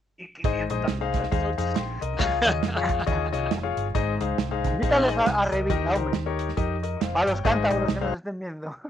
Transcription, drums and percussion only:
0.44 kick, closed hi-hat
0.70 closed hi-hat
0.88 snare, closed hi-hat
1.14 kick, snare, closed hi-hat
1.23 snare
1.32 kick, closed hi-hat
1.58 closed hi-hat
1.76 snare, closed hi-hat
2.02 closed hi-hat
2.20 kick, closed hi-hat
2.45 closed hi-hat
2.63 snare, closed hi-hat
2.89 kick, closed hi-hat
2.99 snare
3.07 kick, closed hi-hat
3.34 closed hi-hat
3.51 snare, closed hi-hat
3.77 closed hi-hat
3.95 kick, closed hi-hat
4.21 closed hi-hat
4.38 snare, closed hi-hat
4.64 kick, snare, closed hi-hat
4.83 kick, closed hi-hat
5.09 closed hi-hat
5.26 snare, closed hi-hat
5.52 closed hi-hat
5.70 kick, closed hi-hat
5.95 closed hi-hat
6.13 snare, closed hi-hat
6.39 closed hi-hat
6.48 snare
6.57 kick, closed hi-hat
6.83 closed hi-hat
7.01 snare, closed hi-hat
7.27 closed hi-hat
7.45 kick, closed hi-hat
7.71 closed hi-hat
7.88 snare, closed hi-hat

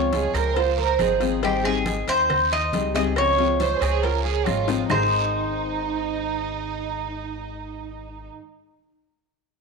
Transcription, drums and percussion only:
0.13 cowbell, high conga, short guiro
0.34 cowbell, high conga, short guiro, claves
0.56 cowbell, high conga, long guiro
0.79 high conga
0.99 cowbell, high conga, short guiro, claves
1.21 cowbell, high conga, short guiro
1.43 cowbell, high conga, long guiro
1.64 high conga, claves
1.86 cowbell, high conga, short guiro
2.08 cowbell, short guiro
2.30 cowbell, high conga, low conga, long guiro, claves
2.52 high conga
2.73 cowbell, high conga, short guiro
2.95 cowbell, short guiro
3.16 cowbell, high conga, long guiro, claves
3.38 high conga
3.60 cowbell, high conga, short guiro
3.82 cowbell, high conga, short guiro, claves
4.03 cowbell, high conga, long guiro
4.25 high conga
4.46 cowbell, high bongo, high conga, short guiro, claves
4.68 cowbell, low bongo, high conga, short guiro
4.90 low bongo, low conga, long guiro, claves

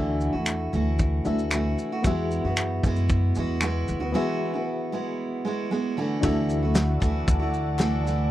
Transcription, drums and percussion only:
0.20 shaker
0.46 finger snap, clap, shaker
0.73 shaker
0.99 kick, shaker
1.25 shaker
1.39 shaker
1.51 finger snap, clap, shaker
1.78 shaker
2.04 kick, shaker
2.31 shaker
2.57 finger snap, clap, shaker
2.83 kick, shaker
2.96 shaker
3.09 kick, shaker
3.35 shaker
3.61 finger snap, clap, shaker
3.88 shaker
6.23 kick, shaker
6.50 shaker
6.75 snare, clap, shaker
7.02 kick, shaker
7.28 kick, shaker
7.54 shaker
7.79 snare, clap, shaker
8.06 snare, shaker

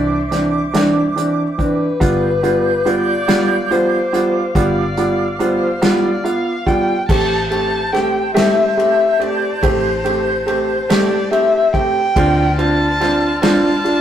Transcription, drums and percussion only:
0.32 snare, closed hi-hat
0.74 snare, closed hi-hat
1.18 closed hi-hat
1.59 kick, closed hi-hat
2.01 kick, closed hi-hat
2.44 closed hi-hat
2.86 closed hi-hat
3.29 snare, closed hi-hat
3.72 closed hi-hat
4.14 closed hi-hat
4.55 kick, closed hi-hat
4.97 closed hi-hat
5.40 closed hi-hat
5.82 snare, closed hi-hat
6.26 closed hi-hat
6.67 kick, closed hi-hat
7.09 kick, crash
7.52 ride
7.94 snare, ride
8.37 snare, ride
8.80 ride
9.21 ride
9.63 kick, ride
10.06 ride
10.48 ride
10.90 snare, ride
11.33 ride
11.74 kick, ride
12.16 kick, ride
12.59 ride
13.01 snare, ride
13.43 snare, ride
13.86 ride

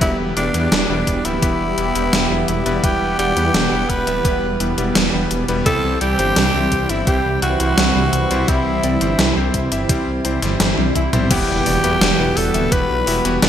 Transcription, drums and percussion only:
0.01 kick, closed hi-hat
0.37 closed hi-hat
0.54 closed hi-hat
0.72 snare, closed hi-hat
1.07 kick, closed hi-hat
1.25 closed hi-hat
1.42 kick, closed hi-hat
1.78 closed hi-hat
1.95 closed hi-hat
2.13 snare, closed hi-hat
2.48 closed hi-hat
2.66 closed hi-hat
2.84 kick, closed hi-hat
3.19 closed hi-hat
3.37 closed hi-hat
3.54 snare, closed hi-hat
3.89 kick, closed hi-hat
4.07 closed hi-hat
4.25 kick, closed hi-hat
4.60 closed hi-hat
4.78 closed hi-hat
4.95 snare, closed hi-hat
5.31 closed hi-hat
5.48 closed hi-hat
5.66 kick, closed hi-hat
6.01 closed hi-hat
6.19 closed hi-hat
6.36 snare, closed hi-hat
6.72 kick, closed hi-hat
6.89 closed hi-hat
7.07 kick, closed hi-hat
7.42 closed hi-hat
7.60 closed hi-hat
7.78 snare, closed hi-hat
8.13 closed hi-hat
8.31 closed hi-hat
8.48 kick, closed hi-hat
8.83 closed hi-hat
9.01 closed hi-hat
9.19 snare, closed hi-hat
9.54 kick, closed hi-hat
9.72 closed hi-hat
9.89 kick, closed hi-hat
10.25 closed hi-hat
10.42 snare, closed hi-hat
10.60 snare, closed hi-hat, high tom
10.78 high tom
10.95 kick, closed hi-hat
11.13 closed hi-hat, mid tom
11.31 kick, closed hi-hat, crash
11.66 open hi-hat
11.84 closed hi-hat
12.01 snare, closed hi-hat
12.37 open hi-hat
12.54 closed hi-hat
12.72 kick, closed hi-hat
13.07 open hi-hat
13.25 closed hi-hat
13.42 snare, closed hi-hat

